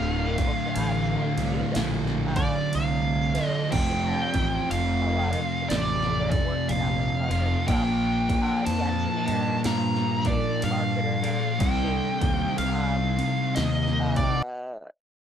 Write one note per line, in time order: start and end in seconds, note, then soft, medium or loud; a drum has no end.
0.00 0.39 D1 loud
0.00 3.31 D2 loud
0.00 3.32 A2 medium
0.00 3.32 D3 loud
0.00 3.32 A3 loud
0.00 3.33 F4 loud
0.00 2.46 F5 loud
0.38 kick medium
0.38 ride medium
0.76 1.15 A1 medium
0.76 ride loud
1.37 1.61 C2 medium
1.37 3.72 D2 medium
1.37 3.71 A2 medium
1.37 3.71 D3 medium
1.37 ride medium
1.75 2.38 A#1 loud
1.75 snare loud
1.75 ride loud
2.07 snare soft
2.36 2.75 D5 medium
2.36 kick medium
2.36 ride medium
2.73 3.37 C2 loud
2.73 3.46 F5 medium
2.73 ride loud
3.35 3.72 D2 medium
3.35 3.72 A2 medium
3.35 3.71 D3 medium
3.35 3.71 A3 medium
3.35 3.75 F4 medium
3.35 ride medium
3.46 3.71 D#5 medium
3.72 4.12 F1 loud
3.72 7.26 F2 loud
3.72 7.27 C3 loud
3.72 7.27 F3 loud
3.72 7.27 A3 loud
3.72 7.27 C4 medium
3.72 7.28 F4 loud
3.72 4.70 G5 loud
3.72 kick loud
3.72 crash loud
4.34 4.58 A1 medium
4.34 kick medium
4.34 ride medium
4.71 5.34 F1 loud
4.71 5.73 F5 loud
4.71 ride loud
5.33 7.67 F2 medium
5.33 7.66 C3 medium
5.33 7.65 F3 medium
5.33 ride medium
5.69 6.33 A1 loud
5.69 6.30 D5 loud
5.69 snare loud
5.69 ride loud
6.02 snare soft
6.31 6.70 D5 medium
6.31 kick medium
6.31 ride medium
6.68 7.08 A#1 medium
6.68 7.67 F5 loud
6.68 ride medium
7.30 7.54 F1 medium
7.30 7.66 F2 medium
7.30 7.66 C3 medium
7.30 7.66 F3 medium
7.30 7.66 A3 medium
7.30 7.65 C4 medium
7.30 7.65 F4 medium
7.30 ride medium
7.67 8.30 A#1 loud
7.67 11.19 A#2 medium
7.67 11.19 F3 loud
7.67 11.20 A#3 loud
7.67 11.20 D4 loud
7.67 11.20 F4 loud
7.67 11.21 A#4 loud
7.67 8.69 G5 loud
7.67 kick loud
7.67 ride loud
8.29 kick loud
8.29 ride medium
8.65 9.05 F2 loud
8.65 9.60 A5 loud
8.65 ride loud
9.27 9.51 G2 medium
9.27 11.59 A#2 medium
9.27 11.59 F3 medium
9.27 11.58 A#3 medium
9.27 ride medium
9.64 10.26 G2 loud
9.64 10.28 A#5 loud
9.64 snare loud
9.64 ride loud
9.96 snare soft
10.25 10.64 D5 loud
10.25 kick medium
10.25 ride medium
10.62 11.24 G2 loud
10.62 11.61 F5 loud
10.62 ride loud
11.22 11.59 A#2 medium
11.22 11.59 F3 medium
11.22 11.58 A#3 medium
11.22 11.58 D4 medium
11.22 11.58 F4 medium
11.22 11.57 A#4 loud
11.22 ride medium
11.59 11.99 C2 loud
11.59 14.43 C3 loud
11.59 14.43 G3 loud
11.59 14.43 C4 loud
11.59 14.43 D#4 loud
11.59 14.43 G4 loud
11.59 14.43 C5 loud
11.59 12.58 G5 loud
11.59 kick loud
11.59 ride loud
12.21 12.44 D#2 medium
12.21 kick loud
12.21 ride medium
12.58 13.20 C2 loud
12.58 13.59 F5 loud
12.58 ride loud
13.18 14.43 C3 medium
13.18 14.43 G3 medium
13.18 14.43 C4 medium
13.18 ride medium
13.55 14.18 D#2 loud
13.55 14.16 D#5 loud
13.55 snare loud
13.55 ride loud
13.88 snare soft
14.16 14.43 D5 loud
14.16 kick medium
14.16 ride medium